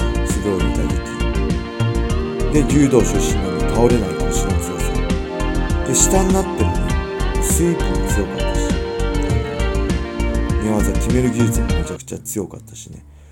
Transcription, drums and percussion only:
0.00 closed hi-hat medium
0.15 closed hi-hat medium
0.30 kick loud
0.30 snare loud
0.30 closed hi-hat medium
0.60 closed hi-hat medium
0.75 closed hi-hat medium
0.90 kick loud
0.90 closed hi-hat medium
1.20 closed hi-hat medium
1.35 snare soft
1.35 closed hi-hat medium
1.50 kick loud
1.50 snare loud
1.50 closed hi-hat medium
1.80 closed hi-hat medium
1.95 closed hi-hat medium
2.10 kick loud
2.10 closed hi-hat medium
2.40 closed hi-hat medium
2.55 closed hi-hat medium
2.70 kick loud
2.70 snare loud
2.70 closed hi-hat medium
3.00 closed hi-hat medium
3.15 closed hi-hat medium
3.30 kick loud
3.30 closed hi-hat medium
3.60 closed hi-hat medium
3.75 closed hi-hat medium
3.90 kick loud
3.90 snare loud
3.90 closed hi-hat medium
4.20 closed hi-hat medium
4.35 closed hi-hat medium
4.50 kick loud
4.50 closed hi-hat medium
4.80 closed hi-hat medium
4.95 closed hi-hat medium
5.10 kick loud
5.10 snare loud
5.10 closed hi-hat medium
5.40 closed hi-hat medium
5.55 closed hi-hat medium
5.70 kick loud
5.70 closed hi-hat medium
6.00 closed hi-hat medium
6.15 snare soft
6.15 closed hi-hat medium
6.30 kick loud
6.30 snare loud
6.30 closed hi-hat medium
6.60 closed hi-hat medium
6.75 closed hi-hat medium
6.90 kick loud
6.90 closed hi-hat medium
7.20 closed hi-hat medium
7.35 closed hi-hat medium
7.50 kick loud
7.50 snare loud
7.50 closed hi-hat medium
7.80 closed hi-hat medium
7.95 closed hi-hat medium
8.10 kick loud
8.10 closed hi-hat medium
8.40 closed hi-hat medium
8.55 closed hi-hat medium
8.70 kick loud
8.70 snare loud
8.70 closed hi-hat loud
9.00 closed hi-hat medium
9.15 closed hi-hat medium
9.30 kick loud
9.30 closed hi-hat loud
9.60 closed hi-hat medium
9.75 closed hi-hat medium
9.90 kick loud
9.90 snare loud
9.90 closed hi-hat medium
10.20 closed hi-hat medium
10.35 closed hi-hat medium
10.50 kick loud
10.50 closed hi-hat medium
10.80 closed hi-hat medium
10.95 snare soft
10.95 closed hi-hat medium
11.10 kick loud
11.10 snare loud
11.10 closed hi-hat medium
11.40 closed hi-hat medium
11.55 closed hi-hat medium
11.70 kick loud
11.70 closed hi-hat medium

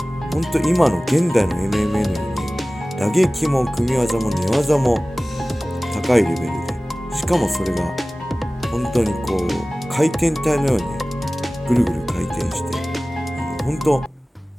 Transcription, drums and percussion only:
0.32 kick loud
0.32 closed hi-hat medium
0.43 closed hi-hat medium
0.64 closed hi-hat medium
0.75 closed hi-hat medium
0.86 closed hi-hat medium
1.08 snare loud
1.08 clap medium
1.18 closed hi-hat medium
1.40 kick loud
1.51 kick loud
1.51 cross-stick loud
1.72 kick loud
1.72 closed hi-hat medium
2.04 kick loud
2.04 closed hi-hat medium
2.15 closed hi-hat medium
2.37 closed hi-hat medium
2.48 closed hi-hat medium
2.59 snare loud
2.59 clap medium
2.91 closed hi-hat medium
3.23 kick loud
3.23 cross-stick loud
3.23 closed hi-hat medium
3.45 closed hi-hat medium
3.77 kick loud
3.77 closed hi-hat medium
3.88 closed hi-hat medium
4.09 cross-stick loud
4.09 closed hi-hat medium
4.21 closed hi-hat medium
4.31 closed hi-hat medium
4.37 closed hi-hat medium
4.42 closed hi-hat medium
4.48 closed hi-hat medium
4.53 snare loud
4.53 clap medium
4.64 closed hi-hat medium
4.85 kick loud
4.96 kick loud
4.96 cross-stick loud
5.18 kick loud
5.18 closed hi-hat medium
5.18 crash loud
5.50 kick loud
5.50 closed hi-hat medium
5.61 closed hi-hat medium
5.82 closed hi-hat medium
5.93 closed hi-hat medium
6.04 snare loud
6.04 clap medium
6.36 closed hi-hat medium
6.68 kick loud
6.68 cross-stick loud
6.68 closed hi-hat medium
6.90 closed hi-hat medium
7.22 kick loud
7.22 closed hi-hat medium
7.33 closed hi-hat medium
7.55 closed hi-hat medium
7.66 closed hi-hat medium
7.77 closed hi-hat medium
7.98 snare loud
7.98 clap medium
8.09 closed hi-hat medium
8.31 kick loud
8.42 kick loud
8.42 cross-stick loud
8.63 kick loud
8.63 closed hi-hat medium
8.95 kick loud
8.95 closed hi-hat medium
9.06 closed hi-hat medium
9.27 closed hi-hat medium
9.39 closed hi-hat medium
9.49 snare loud
9.49 clap medium
9.82 closed hi-hat medium
10.14 kick loud
10.14 cross-stick loud
10.14 closed hi-hat medium
10.36 closed hi-hat medium
10.68 kick loud
10.68 closed hi-hat medium
10.79 closed hi-hat medium
11.00 cross-stick loud
11.00 closed hi-hat medium
11.11 closed hi-hat medium
11.22 closed hi-hat medium
11.28 closed hi-hat medium
11.33 closed hi-hat medium
11.38 closed hi-hat medium
11.44 snare loud
11.44 clap medium
11.54 closed hi-hat medium
11.76 kick loud
11.87 kick loud
11.87 cross-stick loud
12.08 kick loud
12.08 closed hi-hat medium
12.40 kick loud
12.40 closed hi-hat medium
12.51 closed hi-hat medium
12.73 closed hi-hat medium
12.84 closed hi-hat medium
12.95 snare loud
12.95 clap medium
13.27 closed hi-hat medium
13.59 kick loud
13.59 cross-stick loud
13.59 closed hi-hat medium
13.81 closed hi-hat medium

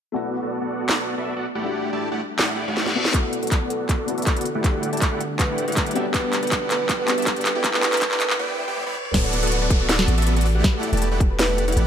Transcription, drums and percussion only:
0.89 snare loud
0.89 clap medium
2.39 snare loud
2.39 clap medium
2.77 snare medium
2.86 snare medium
3.05 snare medium
3.14 kick medium
3.14 clap soft
3.14 closed hi-hat medium
3.33 closed hi-hat medium
3.43 closed hi-hat soft
3.47 closed hi-hat medium
3.51 kick medium
3.51 clap soft
3.51 closed hi-hat medium
3.70 closed hi-hat medium
3.89 kick medium
3.89 clap soft
3.89 closed hi-hat medium
4.08 closed hi-hat medium
4.18 closed hi-hat soft
4.22 closed hi-hat medium
4.27 kick loud
4.27 clap medium
4.27 closed hi-hat medium
4.36 closed hi-hat soft
4.41 closed hi-hat medium
4.45 closed hi-hat medium
4.64 kick loud
4.64 clap medium
4.64 closed hi-hat medium
4.83 closed hi-hat medium
4.93 closed hi-hat soft
4.97 closed hi-hat medium
5.02 kick medium
5.02 clap medium
5.02 closed hi-hat medium
5.21 closed hi-hat medium
5.39 kick medium
5.39 clap medium
5.39 closed hi-hat medium
5.58 closed hi-hat medium
5.68 closed hi-hat soft
5.72 closed hi-hat medium
5.77 kick loud
5.77 clap medium
5.77 closed hi-hat medium
5.86 closed hi-hat soft
5.91 closed hi-hat medium
5.96 closed hi-hat medium
6.14 kick loud
6.14 clap medium
6.14 closed hi-hat medium
6.33 clap medium
6.33 closed hi-hat medium
6.43 closed hi-hat soft
6.47 closed hi-hat medium
6.52 kick loud
6.52 clap medium
6.52 closed hi-hat medium
6.71 clap medium
6.71 closed hi-hat medium
6.89 kick loud
6.89 clap medium
6.89 closed hi-hat medium
7.08 clap medium
7.08 closed hi-hat medium
7.18 closed hi-hat soft
7.22 closed hi-hat medium
7.27 kick loud
7.27 clap medium
7.27 closed hi-hat medium
7.36 closed hi-hat soft
7.41 closed hi-hat medium
7.45 clap medium
7.45 closed hi-hat medium
7.64 kick loud
7.64 clap medium
7.64 closed hi-hat medium
7.74 clap medium
7.83 clap medium
7.83 closed hi-hat medium
7.93 clap medium
7.93 closed hi-hat soft
7.97 closed hi-hat medium
8.02 kick loud
8.02 clap loud
8.02 closed hi-hat medium
8.11 clap medium
8.20 clap loud
8.20 closed hi-hat medium
8.30 clap medium
8.77 high tom medium
8.86 high tom medium
9.05 mid tom medium
9.14 kick loud
9.14 snare medium
9.14 closed hi-hat medium
9.14 crash loud
9.33 closed hi-hat medium
9.43 closed hi-hat medium
9.47 closed hi-hat medium
9.52 closed hi-hat medium
9.70 kick loud
9.70 closed hi-hat medium
9.89 snare loud
9.89 closed hi-hat medium
9.99 snare medium
10.08 closed hi-hat medium
10.18 closed hi-hat medium
10.22 closed hi-hat medium
10.27 closed hi-hat medium
10.36 closed hi-hat medium
10.41 closed hi-hat medium
10.46 open hi-hat medium
10.64 kick loud
10.64 snare medium
10.64 closed hi-hat medium
10.83 closed hi-hat medium
10.93 closed hi-hat medium
10.97 closed hi-hat medium
11.02 closed hi-hat medium
11.20 kick loud
11.20 closed hi-hat medium
11.39 snare loud
11.39 closed hi-hat medium
11.58 closed hi-hat medium
11.68 closed hi-hat medium
11.72 closed hi-hat medium
11.77 closed hi-hat medium

